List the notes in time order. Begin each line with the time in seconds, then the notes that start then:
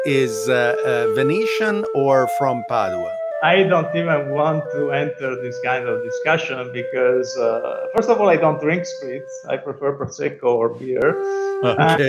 Already playing: C5
0.10 A4
2.06 F5
2.69 E5
3.31 D5
4.65 B4
5.35 B4
6.77 C5
11.02 G4
11.79 A4